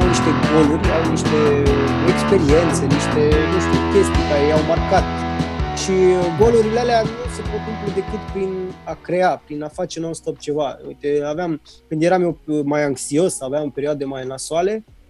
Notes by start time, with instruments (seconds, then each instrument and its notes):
0.00 picked electric bass E1, overdriven electric guitar E2 B2 E3, kick, closed hi-hat
0.22 closed hi-hat
0.42 picked electric bass D2, overdriven electric guitar D3 A3 D4, snare, closed hi-hat
0.62 picked electric bass E1, overdriven electric guitar E2 B2, closed hi-hat
0.83 picked electric bass E1, overdriven electric guitar E2 B2 E3, kick, closed hi-hat
1.05 picked electric bass E1, overdriven electric guitar E2 B2, closed hi-hat
1.16 snare
1.25 picked electric bass A1, overdriven electric guitar A2 E3 A3, snare, closed hi-hat
1.46 picked electric bass E1, overdriven electric guitar E2 B2, closed hi-hat
1.66 picked electric bass E1, overdriven electric guitar E2 B2 E3, kick, closed hi-hat
1.87 closed hi-hat
2.07 picked electric bass D2, overdriven electric guitar D3 A3 D4, snare, closed hi-hat
2.28 picked electric bass E1, overdriven electric guitar E2 B2, closed hi-hat
2.39 snare
2.49 picked electric bass E1, overdriven electric guitar E2 B2 E3, kick, closed hi-hat
2.69 picked electric bass E1, overdriven electric guitar E2 B2, closed hi-hat
2.90 picked electric bass A1, overdriven electric guitar A2 E3 A3, snare, closed hi-hat
3.11 picked electric bass E1, overdriven electric guitar E2 B2, closed hi-hat
3.31 picked electric bass E2, overdriven electric guitar E3 B3 E4, kick, closed hi-hat
3.52 closed hi-hat
3.73 snare, closed hi-hat
3.94 closed hi-hat
4.04 snare
4.14 picked electric bass E2, overdriven electric guitar E3 G#3 B3 E4, kick, crash
4.35 overdriven electric guitar E3 G#3 B3 E4
4.56 overdriven electric guitar E3 G#3 B3 E4, snare, closed hi-hat
4.76 picked electric bass E2, overdriven electric guitar E3 G#3 B3 E4, kick
4.88 snare
4.97 picked electric bass E2, overdriven electric guitar E3 G#3 B3 E4, kick, closed hi-hat
5.18 overdriven electric guitar E3 G#3 B3 E4
5.39 overdriven electric guitar E3 G#3 B3 E4, snare, closed hi-hat
5.59 picked electric bass D2, overdriven electric guitar D3 A3 D4 F#4, kick
5.80 overdriven electric guitar D3 A3 D4 F#4, closed hi-hat
6.00 overdriven electric guitar D3 A3 D4 F#4
6.21 overdriven electric guitar D3 A3 D4 F#4, snare, closed hi-hat
6.42 picked electric bass C#2, overdriven electric guitar C#3 A3 C#4 E4, kick
6.63 overdriven electric guitar C#3 A3 C#4 E4, closed hi-hat
6.84 overdriven electric guitar C#3 A3 C#4 E4
7.04 overdriven electric guitar C#3 A3 C#4 E4, snare, closed hi-hat
7.25 picked electric bass E2, overdriven electric guitar C#3 A3 C#4 E4, kick
7.45 picked electric bass E2, overdriven electric guitar E3 G#3 B3 E4, kick, closed hi-hat
7.65 overdriven electric guitar E3 G#3 B3 E4
7.87 overdriven electric guitar E3 G#3 B3 E4, snare, closed hi-hat
8.07 picked electric bass E2, overdriven electric guitar E3 G#3 B3 E4, kick
8.28 picked electric bass E2, overdriven electric guitar E3 G#3 B3 E4, kick, closed hi-hat
8.49 overdriven electric guitar E3 G#3 B3 E4
8.70 overdriven electric guitar E3 G#3 B3 E4, snare, closed hi-hat
8.90 picked electric bass D2, overdriven electric guitar D3 F#3 A3 D4, kick
9.11 overdriven electric guitar D3 F#3 A3 D4, closed hi-hat
9.32 overdriven electric guitar D3 F#3 A3 D4
9.52 overdriven electric guitar D3 F#3 A3 D4, snare, closed hi-hat
9.73 picked electric bass C#2, overdriven electric guitar C#3 E3 A3 C#4, kick
9.84 snare
9.94 overdriven electric guitar C#3 E3 A3 C#4, snare
10.15 overdriven electric guitar C#3 E3 A3 C#4, high tom
10.35 overdriven electric guitar C#3 E3 A3 C#4, mid tom
10.46 mid tom
10.56 picked electric bass E2, overdriven electric guitar C#3 E3 A3 C#4, floor tom
10.67 floor tom